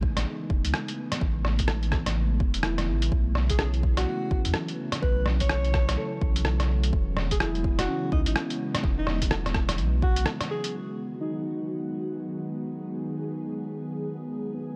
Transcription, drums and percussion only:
0.03 kick loud
0.17 cross-stick medium
0.17 closed hi-hat medium
0.50 kick loud
0.65 closed hi-hat medium
0.74 cross-stick loud
0.88 closed hi-hat soft
1.12 cross-stick medium
1.12 closed hi-hat medium
1.21 kick loud
1.45 cross-stick medium
1.59 kick medium
1.59 closed hi-hat medium
1.68 cross-stick loud
1.83 closed hi-hat soft
1.92 kick loud
1.92 cross-stick medium
2.06 cross-stick medium
2.06 closed hi-hat medium
2.40 kick loud
2.54 closed hi-hat medium
2.63 cross-stick loud
2.78 cross-stick medium
2.78 closed hi-hat soft
3.02 closed hi-hat medium
3.12 kick loud
3.35 cross-stick medium
3.50 kick medium
3.50 closed hi-hat medium
3.59 cross-stick loud
3.74 closed hi-hat soft
3.83 kick loud
3.97 cross-stick medium
3.97 closed hi-hat medium
4.31 kick loud
4.45 closed hi-hat medium
4.54 cross-stick loud
4.68 closed hi-hat soft
4.92 cross-stick medium
4.92 closed hi-hat medium
5.03 kick loud
5.26 cross-stick medium
5.40 kick medium
5.40 closed hi-hat medium
5.49 cross-stick medium
5.65 closed hi-hat soft
5.74 kick loud
5.74 cross-stick medium
5.89 cross-stick medium
5.89 closed hi-hat medium
6.21 kick loud
6.36 closed hi-hat medium
6.45 cross-stick loud
6.60 cross-stick medium
6.60 closed hi-hat soft
6.83 closed hi-hat medium
6.93 kick loud
7.17 cross-stick medium
7.31 kick medium
7.31 closed hi-hat medium
7.40 cross-stick loud
7.55 closed hi-hat soft
7.64 kick loud
7.79 cross-stick medium
7.79 closed hi-hat medium
8.12 kick loud
8.26 closed hi-hat medium
8.36 cross-stick loud
8.50 closed hi-hat soft
8.75 cross-stick medium
8.75 closed hi-hat medium
8.84 kick loud
9.07 cross-stick medium
9.22 kick medium
9.22 closed hi-hat medium
9.31 cross-stick loud
9.46 cross-stick medium
9.46 closed hi-hat soft
9.55 kick loud
9.55 cross-stick medium
9.69 cross-stick medium
9.69 closed hi-hat medium
9.78 closed hi-hat soft
10.02 kick loud
10.16 closed hi-hat medium
10.26 cross-stick loud
10.41 cross-stick medium
10.41 closed hi-hat soft
10.64 closed hi-hat medium

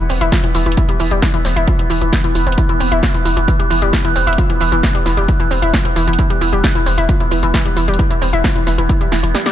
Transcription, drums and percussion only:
0.10 open hi-hat loud
0.10 shaker medium
0.21 closed hi-hat medium
0.21 shaker soft
0.32 kick loud
0.32 snare loud
0.32 closed hi-hat medium
0.32 shaker soft
0.44 closed hi-hat medium
0.55 open hi-hat loud
0.55 shaker medium
0.66 closed hi-hat medium
0.66 shaker soft
0.72 closed hi-hat medium
0.77 kick loud
0.77 closed hi-hat medium
0.77 shaker soft
0.89 closed hi-hat medium
1.00 open hi-hat loud
1.00 shaker medium
1.11 closed hi-hat medium
1.11 shaker soft
1.22 kick loud
1.22 snare loud
1.22 closed hi-hat medium
1.22 shaker soft
1.34 closed hi-hat medium
1.34 shaker soft
1.45 snare soft
1.45 open hi-hat loud
1.45 shaker medium
1.56 closed hi-hat medium
1.56 shaker soft
1.68 kick loud
1.68 closed hi-hat medium
1.68 shaker soft
1.79 closed hi-hat medium
1.79 shaker soft
1.90 open hi-hat loud
1.90 shaker medium
2.02 closed hi-hat medium
2.02 shaker soft
2.13 kick loud
2.13 snare loud
2.13 closed hi-hat medium
2.13 shaker soft
2.24 closed hi-hat medium
2.35 open hi-hat medium
2.35 shaker medium
2.47 closed hi-hat soft
2.47 shaker soft
2.52 closed hi-hat medium
2.58 kick loud
2.58 closed hi-hat medium
2.58 shaker soft
2.69 closed hi-hat medium
2.80 open hi-hat loud
2.80 shaker medium
2.92 closed hi-hat medium
2.92 shaker soft
3.03 kick loud
3.03 snare loud
3.03 closed hi-hat medium
3.03 shaker soft
3.14 closed hi-hat medium
3.14 shaker soft
3.26 open hi-hat loud
3.26 shaker medium
3.37 closed hi-hat medium
3.37 shaker soft
3.48 kick loud
3.48 closed hi-hat medium
3.48 shaker soft
3.60 closed hi-hat medium
3.60 shaker soft
3.71 open hi-hat loud
3.71 shaker medium
3.82 closed hi-hat medium
3.82 shaker soft
3.93 kick loud
3.93 snare loud
3.93 closed hi-hat medium
3.93 shaker soft
4.05 closed hi-hat medium
4.16 open hi-hat loud
4.16 shaker medium
4.27 closed hi-hat soft
4.27 shaker soft
4.33 closed hi-hat medium
4.38 kick loud
4.38 closed hi-hat medium
4.38 shaker soft
4.50 closed hi-hat medium
4.61 open hi-hat loud
4.61 shaker medium
4.72 closed hi-hat soft
4.72 shaker soft
4.83 kick loud
4.83 snare loud
4.83 closed hi-hat medium
4.83 shaker soft
4.95 closed hi-hat medium
4.95 shaker soft
5.06 snare soft
5.06 open hi-hat medium
5.06 shaker medium
5.17 closed hi-hat medium
5.17 shaker soft
5.28 kick loud
5.28 closed hi-hat medium
5.28 shaker soft
5.40 closed hi-hat medium
5.40 shaker soft
5.51 open hi-hat loud
5.51 shaker medium
5.63 closed hi-hat medium
5.63 shaker soft
5.74 kick loud
5.74 snare loud
5.74 closed hi-hat medium
5.74 shaker soft
5.85 closed hi-hat soft
5.96 open hi-hat medium
5.96 shaker medium
6.08 closed hi-hat soft
6.08 shaker soft
6.13 closed hi-hat medium
6.19 kick loud
6.19 closed hi-hat medium
6.19 shaker soft
6.30 closed hi-hat medium
6.41 open hi-hat loud
6.41 shaker medium
6.53 closed hi-hat medium
6.53 shaker soft
6.64 kick loud
6.64 snare loud
6.64 closed hi-hat medium
6.64 shaker soft
6.75 closed hi-hat medium
6.75 shaker soft
6.86 open hi-hat medium
6.86 shaker medium
6.98 closed hi-hat medium
6.98 shaker soft
7.09 kick loud
7.09 closed hi-hat medium
7.09 shaker soft
7.20 closed hi-hat medium
7.20 shaker soft
7.31 open hi-hat loud
7.31 shaker medium
7.43 closed hi-hat medium
7.43 shaker soft
7.54 kick loud
7.54 snare loud
7.54 closed hi-hat medium
7.54 shaker soft
7.65 closed hi-hat medium
7.77 open hi-hat medium
7.77 shaker medium
7.88 closed hi-hat soft
7.88 shaker soft
7.94 closed hi-hat medium
7.99 kick loud
7.99 closed hi-hat medium
7.99 shaker soft
8.11 closed hi-hat medium
8.11 shaker soft
8.22 open hi-hat loud
8.22 shaker medium
8.33 closed hi-hat medium
8.33 shaker soft
8.44 kick loud
8.44 snare loud
8.44 closed hi-hat medium
8.44 shaker soft
8.56 closed hi-hat medium
8.56 shaker soft
8.67 snare soft
8.67 open hi-hat medium
8.67 shaker medium
8.78 closed hi-hat medium
8.78 shaker soft
8.89 kick loud
8.89 closed hi-hat medium
8.89 shaker soft
9.01 closed hi-hat medium
9.01 shaker soft
9.12 snare medium
9.12 open hi-hat loud
9.12 shaker medium
9.24 closed hi-hat medium
9.24 shaker soft
9.35 snare medium
9.35 closed hi-hat medium
9.35 shaker soft
9.46 snare medium
9.46 closed hi-hat medium

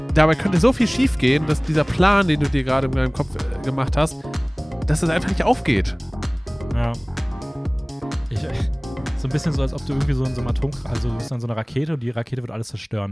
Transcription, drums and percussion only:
0.09 kick loud
0.09 closed hi-hat medium
0.23 closed hi-hat medium
0.23 tambourine soft
0.33 open hi-hat loud
0.33 tambourine medium
0.46 clap soft
0.46 closed hi-hat soft
0.46 tambourine soft
0.46 low conga medium
0.56 kick loud
0.56 clap loud
0.56 closed hi-hat medium
0.70 closed hi-hat medium
0.70 tambourine soft
0.80 open hi-hat medium
0.80 tambourine medium
0.80 high conga medium
0.93 cross-stick medium
0.93 closed hi-hat soft
0.93 tambourine soft
1.04 kick loud
1.04 closed hi-hat medium
1.17 closed hi-hat medium
1.17 tambourine soft
1.17 high conga medium
1.27 open hi-hat loud
1.27 tambourine medium
1.40 tambourine soft
1.40 high conga medium
1.50 kick loud
1.50 clap loud
1.50 closed hi-hat medium
1.64 snare medium
1.64 closed hi-hat medium
1.75 snare medium
1.75 open hi-hat medium
1.75 tambourine medium
1.88 snare medium
1.88 closed hi-hat soft
1.88 tambourine soft
1.98 kick loud
1.98 closed hi-hat medium
1.98 crash loud
2.12 closed hi-hat medium
2.22 open hi-hat loud
2.35 closed hi-hat soft
2.45 kick loud
2.45 clap loud
2.45 closed hi-hat medium
2.59 closed hi-hat medium
2.69 open hi-hat medium
2.69 tambourine loud
2.69 high conga medium
2.69 low conga medium
2.83 cross-stick medium
2.83 closed hi-hat soft
2.93 kick loud
2.93 closed hi-hat medium
3.06 cross-stick medium
3.06 closed hi-hat medium
3.16 open hi-hat loud
3.16 tambourine medium
3.16 high conga medium
3.29 tambourine soft
3.40 kick loud
3.40 clap loud
3.40 closed hi-hat medium
3.53 closed hi-hat medium
3.53 tambourine soft
3.53 low conga medium
3.64 open hi-hat medium
3.64 tambourine medium
3.87 kick loud
3.87 closed hi-hat medium
4.01 closed hi-hat medium
4.11 open hi-hat loud
4.24 closed hi-hat soft
4.34 kick loud
4.34 clap loud
4.34 closed hi-hat medium
4.48 closed hi-hat medium
4.58 open hi-hat loud
4.58 tambourine medium
4.58 high conga medium
4.58 low conga medium
4.72 cross-stick medium
4.72 closed hi-hat soft
4.72 tambourine soft
4.82 kick loud
4.82 closed hi-hat medium
4.95 closed hi-hat medium
4.95 tambourine soft
4.95 high conga medium
5.06 open hi-hat loud
5.06 tambourine loud
5.18 cross-stick medium
5.18 tambourine soft
5.18 high conga medium
5.29 kick loud
5.29 clap loud
5.29 closed hi-hat medium
5.29 tambourine medium
5.42 closed hi-hat medium
5.53 open hi-hat medium
5.66 cross-stick medium
5.76 kick loud
5.76 closed hi-hat medium
5.90 closed hi-hat medium
6.00 open hi-hat loud
6.13 closed hi-hat soft
6.23 kick loud
6.23 clap loud
6.23 closed hi-hat medium
6.37 closed hi-hat soft
6.47 open hi-hat loud
6.47 tambourine medium
6.47 high conga medium
6.47 low conga medium
6.61 cross-stick medium
6.61 closed hi-hat soft
6.61 tambourine soft
6.71 kick loud
6.71 closed hi-hat medium
6.84 cross-stick medium
6.84 closed hi-hat medium
6.94 open hi-hat loud
6.94 tambourine medium
6.94 high conga medium
7.08 tambourine soft
7.18 kick loud
7.18 clap loud
7.18 closed hi-hat medium
7.31 closed hi-hat medium
7.31 tambourine soft
7.31 low conga medium
7.42 open hi-hat medium
7.42 tambourine medium
7.54 tambourine soft
7.65 kick loud
7.65 closed hi-hat medium
7.79 closed hi-hat medium
7.89 open hi-hat loud
8.02 closed hi-hat soft
8.12 kick loud
8.12 clap loud
8.12 closed hi-hat medium
8.26 closed hi-hat medium
8.36 open hi-hat loud
8.36 tambourine medium
8.36 high conga medium
8.36 low conga medium
8.50 cross-stick medium
8.50 closed hi-hat soft
8.50 tambourine soft
8.60 kick loud
8.60 closed hi-hat medium
8.72 closed hi-hat medium
8.72 tambourine soft
8.72 high conga medium
8.84 open hi-hat loud
8.97 cross-stick medium
8.97 tambourine soft
8.97 high conga medium
9.07 kick loud
9.07 clap loud
9.07 closed hi-hat medium
9.07 tambourine medium
9.20 closed hi-hat soft
9.31 open hi-hat medium
9.44 cross-stick medium
9.54 kick loud
9.54 closed hi-hat medium
9.54 tambourine soft
9.68 closed hi-hat medium
9.68 tambourine soft
9.78 open hi-hat loud
9.78 tambourine loud
9.78 tambourine medium
9.91 closed hi-hat soft
9.91 tambourine soft
10.01 kick loud
10.01 clap loud
10.01 closed hi-hat medium
10.01 tambourine soft
10.15 closed hi-hat medium
10.15 tambourine soft
10.25 open hi-hat medium
10.25 tambourine medium
10.25 high conga medium
10.25 low conga medium
10.38 cross-stick medium
10.38 closed hi-hat soft
10.38 tambourine soft
10.49 kick loud
10.49 closed hi-hat medium
10.49 tambourine soft
10.62 cross-stick medium
10.62 closed hi-hat soft
10.72 open hi-hat loud
10.72 tambourine medium
10.72 high conga medium
10.86 tambourine soft
10.96 kick loud
10.96 clap loud
10.96 closed hi-hat medium
10.96 tambourine soft
11.09 closed hi-hat soft
11.09 tambourine soft
11.09 low conga medium
11.19 open hi-hat medium
11.19 tambourine medium

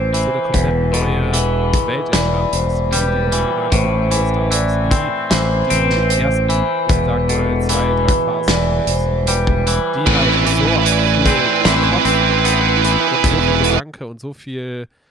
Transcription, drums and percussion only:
0.14 closed hi-hat medium
0.54 kick medium
0.54 closed hi-hat medium
0.94 closed hi-hat medium
1.34 closed hi-hat medium
1.73 kick medium
1.73 closed hi-hat medium
2.13 snare loud
2.13 closed hi-hat medium
2.53 closed hi-hat medium
2.93 closed hi-hat medium
3.32 closed hi-hat medium
3.72 kick medium
3.72 closed hi-hat medium
4.11 closed hi-hat medium
4.52 closed hi-hat medium
4.91 kick medium
4.91 closed hi-hat medium
5.31 snare loud
5.31 closed hi-hat medium
5.70 closed hi-hat medium
5.90 snare soft
6.10 closed hi-hat medium
6.50 closed hi-hat medium
6.89 kick medium
6.89 closed hi-hat medium
7.29 closed hi-hat medium
7.69 closed hi-hat medium
8.08 kick medium
8.08 closed hi-hat medium
8.48 snare loud
8.48 closed hi-hat medium
8.87 closed hi-hat medium
9.27 closed hi-hat medium
9.47 kick medium
9.67 closed hi-hat medium
10.07 kick loud
10.07 crash medium
10.47 closed hi-hat medium
10.86 closed hi-hat medium
11.26 kick medium
11.26 closed hi-hat medium
11.65 snare loud
11.65 closed hi-hat medium
12.05 closed hi-hat medium
12.45 closed hi-hat medium
12.84 closed hi-hat medium
13.24 kick loud
13.24 closed hi-hat medium
13.64 closed hi-hat medium

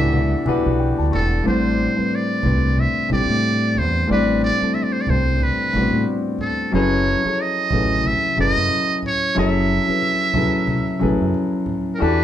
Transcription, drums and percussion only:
0.13 muted conga soft
0.13 high conga medium
0.46 muted conga soft
0.46 high conga medium
1.11 low conga medium
1.44 muted conga soft
2.43 muted conga soft
2.43 high conga medium
2.43 low conga medium
2.77 high conga medium
3.10 muted conga soft
3.10 high conga medium
3.75 muted conga soft
3.75 low conga soft
4.42 muted conga soft
4.75 muted conga soft
5.07 high conga medium
5.07 low conga medium
5.40 high conga medium
5.74 muted conga soft
5.74 high conga medium
6.38 low conga medium
7.05 muted conga soft
7.70 muted conga soft
7.70 high conga medium
7.70 low conga medium
8.04 muted conga soft
8.04 high conga medium
8.37 high conga medium
8.70 muted conga soft
9.02 low conga soft
9.35 muted conga soft
10.01 muted conga soft
10.34 muted conga soft
10.34 high conga medium
10.34 low conga medium
10.67 muted conga soft
10.67 high conga medium
11.01 high conga medium
11.34 muted conga soft
11.66 low conga medium

